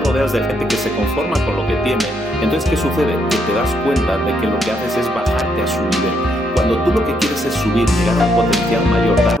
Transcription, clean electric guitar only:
0.00 0.73 D#3 medium
0.00 0.36 G#3 medium
0.00 1.02 C4 medium
0.00 0.69 F4 medium
0.37 1.67 G#3 medium
0.70 1.35 F4 medium
1.03 2.00 C4 medium
1.36 2.33 F4 medium
1.68 2.72 G#3 medium
2.01 3.01 C4 medium
2.33 3.31 F4 medium
2.66 5.26 F3 medium
2.98 4.29 A#3 medium
3.31 3.95 G4 medium
3.64 4.61 C4 medium
3.96 4.93 G4 medium
4.29 5.59 A#3 medium
4.62 6.23 C4 medium
4.94 5.91 G4 medium
5.27 7.87 F3 medium
5.60 6.89 A#3 medium
5.92 6.56 G4 medium
6.24 7.21 C4 medium
6.57 7.54 G4 medium
6.90 8.19 A#3 medium
7.22 7.94 C4 medium
7.55 7.94 G4 medium
7.87 9.37 F3 medium
8.20 8.84 A#3 medium
8.53 9.37 F4 medium
8.86 9.37 A#3 medium
9.18 9.37 D4 medium

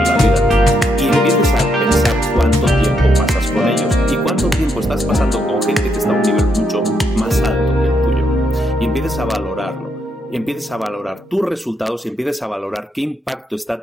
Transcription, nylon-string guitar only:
0.00 0.14 G#3 medium
0.00 0.15 C4 medium
0.00 0.16 D#4 medium
0.00 0.17 G4 medium
0.00 0.18 C5 medium
0.15 1.07 A#3 medium
0.15 1.08 D4 medium
0.19 1.09 F4 medium
0.19 1.10 G4 medium
0.23 1.11 A#4 loud
1.08 1.85 A#3 medium
1.08 1.86 D4 medium
1.08 1.87 F4 medium
1.14 1.88 G4 medium
1.14 1.89 A#4 loud
1.87 2.62 A#3 medium
1.87 2.63 D4 medium
1.91 2.64 F4 medium
1.91 2.65 G4 medium
1.91 2.65 A#4 medium
2.63 3.54 A#3 medium
2.63 3.55 C4 medium
2.63 3.56 D5 medium
2.69 3.57 D#4 medium
2.69 3.58 G4 medium
3.56 5.09 A#3 medium
3.56 5.10 C4 medium
3.56 5.11 D5 medium
3.62 5.12 D#4 medium
3.62 5.13 C5 medium
5.10 6.02 G#3 medium
5.10 6.03 C4 medium
5.14 6.04 D#4 medium
5.14 6.05 F4 medium
5.14 6.06 G4 medium
6.04 6.80 G#3 medium
6.04 6.81 C4 medium
6.04 6.82 D#4 medium
6.10 6.83 F4 medium
6.10 6.84 G4 medium
6.82 7.25 G#3 medium
6.82 7.27 C4 medium
6.82 7.30 D#4 medium
6.89 7.33 G4 medium
7.25 11.07 A#3 medium
7.25 11.10 C4 medium
7.31 7.33 D4 medium
7.31 11.16 D#4 medium
7.37 11.18 G4 medium

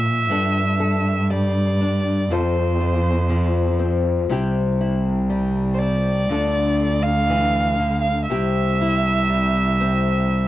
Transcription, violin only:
0.00 1.32 E5 medium
1.30 2.34 D5 medium
2.33 3.81 C5 medium
5.74 5.80 C5 medium
5.79 7.04 D5 medium
7.03 8.01 F5 medium
8.01 8.26 F5 medium
8.26 10.47 E5 medium

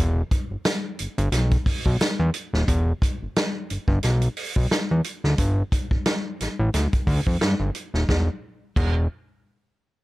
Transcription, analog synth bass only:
0.00 0.23 E1 loud
0.51 0.57 G1 soft
1.00 1.08 G1 soft
1.18 1.29 G1 loud
1.32 1.57 B1 medium
1.86 1.97 B1 medium
2.19 2.30 E2 loud
2.53 2.64 D#1 medium
2.68 2.93 E1 loud
3.22 3.28 G1 soft
3.71 3.78 G1 medium
3.88 3.99 G1 loud
4.04 4.28 B1 loud
4.56 4.67 B1 medium
4.91 5.01 E2 medium
5.24 5.35 D2 medium
5.38 5.63 G1 loud
5.91 5.97 A1 soft
6.41 6.48 A1 medium
6.59 6.70 A1 loud
6.74 6.87 D2 loud
7.07 7.21 D2 loud
7.27 7.37 F2 medium
7.41 7.55 G2 loud
7.60 7.71 G1 medium
7.94 8.05 D#1 medium
8.09 8.29 E1 loud
8.76 9.07 E1 loud

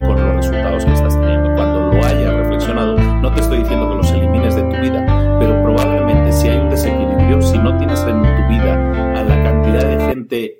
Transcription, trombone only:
0.00 0.52 C4 medium
0.53 0.91 C4 medium
0.89 2.66 D4 medium
2.65 3.07 A3 medium
3.34 3.66 E4 medium
3.70 4.05 D4 medium
4.03 4.73 C4 medium
4.75 5.11 C4 medium
5.10 6.87 D4 medium
6.85 7.57 C4 medium
7.56 7.92 E4 medium
7.90 8.33 D4 medium
8.61 8.93 C4 medium
8.96 9.33 C4 medium
9.32 10.12 A3 medium

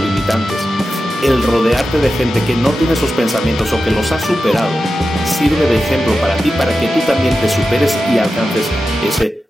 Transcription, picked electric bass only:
0.00 0.11 G2 loud
0.18 0.42 G2 medium
0.79 1.04 G3 medium
1.26 1.51 C2 medium
1.73 2.22 B1 loud
2.34 2.71 A1 medium
2.81 3.06 B1 medium
3.44 3.56 D2 medium
3.91 4.15 D#2 medium
4.53 4.77 D#3 medium
5.00 5.24 D#2 medium
5.46 5.95 E2 loud
6.07 6.44 D#2 medium
6.55 6.79 E2 medium
7.17 7.29 F#2 medium
7.31 7.56 G2 loud
7.63 7.87 G2 medium
8.24 8.49 G3 medium
8.70 8.95 C2 medium
9.17 9.23 B1 loud

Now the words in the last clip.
limitantes. El rodearte de gente que no tiene esos pensamientos o que los ha superado sirve de ejemplo para ti, para que tú también te superes y alcances ese